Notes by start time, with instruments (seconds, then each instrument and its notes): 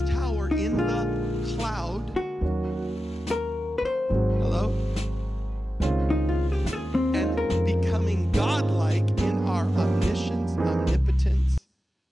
Already playing: upright bass C#2, grand piano F3 C4 C#4 D#4 G#4, hollow-body jazz guitar F4
0.51 hollow-body jazz guitar D#4
0.72 upright bass A#1, grand piano D3 G#3 A#3 D4, brush sweep
0.77 hollow-body jazz guitar F4, grand piano G#4
1.59 snare, hi-hat pedal
2.14 hollow-body jazz guitar F#4, muted upright bass stroke
2.41 upright bass D#2, grand piano D#3 F#3 A#3 C#4, brush sweep
2.45 grand piano F#4
3.27 snare, hi-hat pedal
3.31 hollow-body jazz guitar A#4
3.78 hollow-body jazz guitar B4, muted upright bass stroke
3.85 hollow-body jazz guitar C5
4.09 upright bass G#1, grand piano D#3 F#3 G#3 C4, brush sweep
4.14 grand piano F#4
4.96 snare, hi-hat pedal
5.80 upright bass C#2, grand piano D#3 G#3 C4 C#4 F4, brush sweep, snare
6.10 hollow-body jazz guitar D#4
6.29 hollow-body jazz guitar F4
6.52 hollow-body jazz guitar G4
6.64 upright bass D#2, snare, hi-hat pedal
6.73 hollow-body jazz guitar G#4
6.95 hollow-body jazz guitar C4
7.14 hollow-body jazz guitar D#4
7.20 grand piano D#3 G#3 C4 C#4 F4
7.37 hollow-body jazz guitar A#4
7.49 upright bass F2, brush sweep, snare
8.33 upright bass G#2, grand piano D#3 G#3 C4 C#4 F4, snare, hi-hat pedal
8.90 snare
9.17 upright bass G2, grand piano F#3 A#3 B3 D4 G#4, brush sweep, snare
9.75 grand piano F3 G3 A#3 C#4 G4
10.01 upright bass F2, snare, hi-hat pedal
10.58 grand piano E3 A#3 C4 D#4 G#4
10.87 upright bass C2, brush sweep, snare